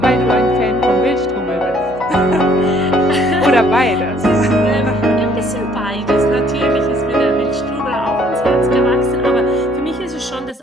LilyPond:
<<
  \new Staff \with { instrumentName = "Grand piano" } { \time 4/4 \key b \major \tempo 4 = 114 << { r2 r8. <b' e''>16 <cis'' fis''>16 <dis'' gis''>8 <fis'' b''>16~ | <fis'' b''>16 r2. r8. | r1 | r2 r8. <gis'' cis'''>16 <e'' ais''>16 <dis'' gis''>16 <cis'' fis''>16 <b' e''>16~ |
<b' e''>16 r2. r8. | } \\ { <cis' fis' b' fis''>8 <cis' fis' b' fis''>8 r8 <b cis' fis' b' fis''>4~ <b cis' fis' b' fis''>16 r4 r16 | <cis' fis' gis' fis''>8 <cis' fis' gis' fis''>8 r8 <cis' fis' gis' fis''>8 r8 <cis' fis' gis' fis''>4 r8 | <ais dis' gis' dis''>8 <ais dis' gis' dis''>8 r8 <ais dis' gis' dis''>4~ <ais dis' gis' dis''>16 r8. <cis' e' gis' dis''>8~ | <cis' e' gis' dis''>8 <cis' e' gis' dis''>8 r8 <cis' e' gis' dis''>8 r2 |
<b cis' fis' cis''>8 <b cis' fis' cis''>8 r8 <b cis' fis' cis''>4~ <b cis' fis' cis''>16 r4 r16 | } >> }
  \new Staff \with { instrumentName = "Grand piano" } { \clef bass \time 4/4 \key b \major <b,, b,>1 | <fis,, fis,>1 | <gis,, gis,>2.~ <gis,, gis,>8 <cis, cis>8~ | <cis, cis>2.~ <cis, cis>8 r8 |
<b,, b,>1 | }
>>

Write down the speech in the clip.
weil du ein Fan vom Wildstrubel bist? oder beides? Ist, ähm, ja, ein bisschen beides. Natürlich ist mir der Wildstrubel auch ans Herz gewachsen, aber für mich ist es schon das